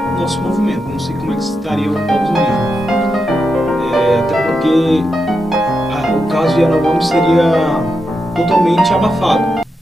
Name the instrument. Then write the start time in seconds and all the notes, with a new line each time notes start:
grand piano
Already playing: C#4 A#4
0.06 F1
0.45 G#3 A#3 C#4
0.86 F1
1.27 G#3 A#3 C#4
1.69 G#2
1.96 D#5
2.09 G3 G#3 C4 G5
2.35 C5 D#5 G#5
2.48 D#2 G3
2.88 G3 G#3 C4 F5
3.14 D#5
3.28 C2 E3 G4 A#4 D5
3.55 C5
3.68 E3 A#3 C4 A#4
3.93 G4 A#4 D5
4.07 G1
4.33 G4 A#4 E5
4.47 E3 A#3 C4
4.86 F2
5.13 D#5
5.27 F3 G#3 D#4 F#5
5.52 C5 D#5 G#5
5.67 C2
6.04 F3 G#3 D#4 F5
6.31 D#5
6.44 C2 G4 A#4 D5
6.72 D#5
6.84 A#3 C4 D#4 G5
7.11 A4 C5 F5
7.26 F2
7.53 A4 C5 D#5
7.66 F3 A3 D#4
8.07 A#1
8.36 F5
8.48 A3 A#3 D4 A5
8.77 D5 F5 A#5
8.89 F1
9.30 A3 A#3 D4 G5
9.57 F5